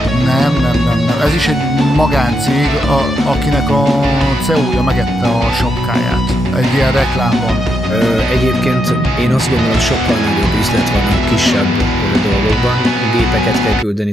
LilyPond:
<<
  \new Staff \with { instrumentName = "Lead electric guitar" } { \time 4/4 \key e \major \tempo 4 = 174 cis''4. cis''2 r8 | fis''4 a''4 gis''8 fis''4 e''8 | d''4 fis''4. r4. | b''4 gis''4 fis''4 gis''8. a''16 |
b''2 r2 | gis''4 fis''8 dis''2~ dis''8~ | dis''2. r8 dis''8 | e''8 fis''8 gis''8 gis''8 b''8. gis''8. fis''8 |
e''4. r2 r8 | b''4 gis''4 fis''8 gis''4 fis''8 | }
  \new Staff \with { instrumentName = "Distorted electric guitar" } { \clef bass \time 4/4 \key e \major <a, e>8 <a, e>8 <a, e>8 <a, e>8 <a, e>8 <a, e>8 <a, e>8 <d a d'>8 | <d a>8 <d a>8 <d a>8 <d a>8 <d a>8 <d a>8 <d a>8 <d a d'>8 | <d a>8 <d a>8 <d a>8 <d a>8 <d a>8 <d a>8 <d a>8 <d a d'>8 | <b, fis b>8 <b, fis>8 <b, fis>8 <b, fis>8 <b, fis>8 <b, fis>8 <b, fis>8 <b, fis b>8 |
<b, fis>8 <b, fis>8 <b, fis>8 <b, fis>8 <b, fis>8 <b, fis>8 <gis, dis gis>8 <gis, dis gis>8 | <b, fis b>8 <b, fis>8 <b, fis>8 <b, fis>8 <b, fis>8 <b, fis>8 <b, fis>8 <b, fis b>8 | <b, fis>8 <b, fis>8 <b, fis>8 <b, fis>8 <cis gis cis'>8 <cis gis>8 <e, b, e>8 <e, b, e>8 | <e, b, e>4 <e, b, e>8 <e, b, e>8 <e, b, e>4 <e, b, e>8 <e, b, e>8 |
<e, b, e>4 <e, b, e>8 <e, b, e>8 <e, b, e>4 <e, b, e>8 <e, b, e>8 | <b, fis b>4 <b, fis b>8 <b, fis b>8 <b, fis b>4 <b, fis b>8 <b, fis b>8 | }
  \new Staff \with { instrumentName = "Overdriven electric guitar" } { \clef bass \time 4/4 \key e \major <a, e>8 <a, e>8 <a, e>8 <a, e>8 <a, e>8 <a, e>8 <a, e>8 <d a d'>8 | <d a>8 <d a>8 <d a>8 <d a>8 <d a>8 <d a>8 <d a>8 <d a d'>8 | <d a>8 <d a>8 <d a>8 <d a>8 <d a>8 <d a>8 <d a>8 <d a d'>8 | <b, fis b>8 <b, fis>8 <b, fis>8 <b, fis>8 <b, fis>8 <b, fis>8 <b, fis>8 <b, fis b>8 |
<b, fis>8 <b, fis>8 <b, fis>8 <b, fis>8 <b, fis>8 <b, fis>8 <gis, dis gis>8 <gis, dis gis>8 | <b, fis b>8 <b, fis>8 <b, fis>8 <b, fis>8 <b, fis>8 <b, fis>8 <b, fis>8 <b, fis b>8 | <b, fis>8 <b, fis>8 <b, fis>8 <b, fis>8 <cis gis cis'>8 <cis gis>8 <e, b, e>8 <e, b, e>8 | <e, b, e>4 <e, b, e>8 <e, b, e>8 <e, b, e>4 <e, b, e>8 <e, b, e>8 |
<e, b, e>4 <e, b, e>8 <e, b, e>8 <e, b, e>4 <e, b, e>8 <e, b, e>8 | <b, fis b>4 <b, fis b>8 <b, fis b>8 <b, fis b>4 <b, fis b>8 <b, fis b>8 | }
  \new Staff \with { instrumentName = "Distorted electric guitar" } { \clef bass \time 4/4 \key e \major r1 | r1 | r1 | r1 |
r1 | r1 | r1 | <e, b, e>2.~ <e, b, e>8 <e, b, e>8 |
<e, b, e>2.~ <e, b, e>8 <e, b, e>8 | <b, fis b>2.~ <b, fis b>8 <b, fis b>8 | }
  \new Staff \with { instrumentName = "Picked electric bass" } { \clef bass \time 4/4 \key e \major a,,8 a,,8 a,,8 a,,8 a,,8 e,8 a,,8 d,8 | d,8 d,8 d,8 d,8 d,8 a,8 d,4 | d,8 d,8 d,8 d,8 d,8 a,8 d,4 | b,,8 b,,8 b,,8 b,,8 b,,8 fis,8 b,,4 |
b,,8 b,,8 b,,8 b,,8 b,,8 fis,8 gis,,4 | b,,8 b,,8 b,,8 b,,8 b,,8 fis,8 b,,4 | b,,8 b,,8 b,,8 dis,8 cis,8 dis,8 e,,4 | e,,4 e,4 e,,8 e,,8 b,,4 |
e,,4 e,4 e,,8 e,,8 ais,,4 | b,,4 b,4 b,,8 b,,8 gis,,4 | }
  \new DrumStaff \with { instrumentName = "Drums" } \drummode { \time 4/4 <hho bd>4 <hho sn>8 bd8 <hho bd>4 <hho sn>8 bd8 | hho4 <hho sn>8 bd8 <hho bd>4 <hho sn>8 bd8 | <hho bd>4 <hho sn>8 bd8 <hho bd>4 <hho sn>8 bd8 | <hho bd>4 <hho sn>8 bd8 <hho bd>4 <hho sn>8 bd8 |
<hho bd>4 <hho sn>8 bd8 <hho bd>4 <hho sn>8 bd8 | <hho bd>4 <hho sn>8 bd8 <hho bd>4 <hho sn>8 bd8 | <bd sn>8 sn8 r8 tommh8 <bd toml>4 tomfh8 tomfh8 | <cymc bd>4 <cymc sn>4 <cymc bd>4 <cymc sn>8 bd8 |
<cymc bd>4 <cymc sn>4 <cymc bd>4 <cymc sn>8 bd8 | <cymc bd>4 <cymc sn>4 <cymc bd>4 <cymc sn>8 bd8 | }
>>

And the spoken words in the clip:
Nem, nem, nem, nem. Ez is egy magáncég, a, akinek a CEO-ja megette a sapkáját. Egy ilyen reklámban. Ö, egyébként én azt gondolom, sokkal nagyobb üzlet van a kisebb ö, dolgokban. Gépeket kell küldeni,